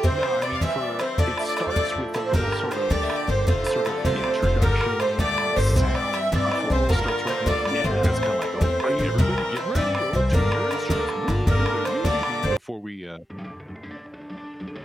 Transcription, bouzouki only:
X:1
M:6/8
L:1/8
Q:3/8=105
K:Dm
V:1 name="Bouzouki" clef=bass
[G,,E,CE]2 [G,,E,CE] [G,,E,CE]2 [G,,E,CE] | [A,,F,DE]2 [A,,F,DE] [A,,F,DE]2 [A,,F,DE] | [K:Gdor] [B,,D,DG]2 [B,,D,DG] [B,,D,DG]2 [B,,D,DG] | [C,D,A,F]2 [C,D,A,F] [C,D,A,F]2 [C,D,A,F] |
[B,,D,G]2 [B,,D,A,G] [B,,D,A,G]2 [B,,D,A,G] | [G,,E,CE]2 [G,,E,CE] [G,,E,CE]2 [G,,E,CE] | [G,,D,B,F]2 [G,,D,B,F] [G,,D,B,F]2 [G,,D,B,F] | [A,,E,CE]2 [A,,E,CE] [A,,E,CE]2 [A,,E,CE] |
[G,,E,CE]2 [G,,E,CE] [G,,E,CE]2 [G,,E,CE] | [G,,D,B,D]2 [G,,D,B,D] [G,,D,B,D]2 [G,,D,B,D] | [G,,D,B,D]2 [G,,D,B,D] [G,,D,B,D]2 [G,,D,B,D] |]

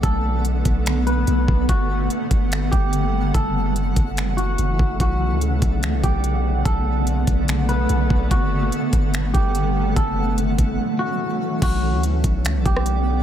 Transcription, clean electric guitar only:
X:1
M:4/4
L:1/8
Q:1/4=145
K:Bm
V:1 name="Clean electric guitar"
A2 z3 B3 | F2 z3 G3 | A2 z3 F3 | F2 z3 G3 |
A2 z3 B3 | F2 z3 G3 | A2 z3 F3 | F2 z3 G3 |]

